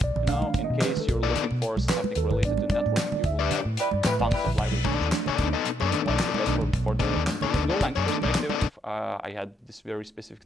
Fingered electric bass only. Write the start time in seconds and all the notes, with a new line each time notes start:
0.01 B1
0.16 A#1
0.28 B1
0.55 muted fingered electric bass stroke
0.70 B2
1.09 B1
1.36 muted fingered electric bass stroke
1.51 B2
1.76 B1
2.16 D#2
2.31 G#1
2.43 A1
2.70 muted fingered electric bass stroke
2.86 A2
3.24 D2
3.51 muted fingered electric bass stroke
3.65 A2
3.93 G2
4.05 A2
4.20 A1
4.47 A#1
4.58 B1
5.01 D#2
5.29 muted fingered electric bass stroke
5.39 D2
5.82 F#2
6.09 B1
6.47 B1
6.63 A#1
6.74 B1
7.16 D#2
7.43 muted fingered electric bass stroke
7.54 D2
7.97 F#2
8.25 B1
8.62 B1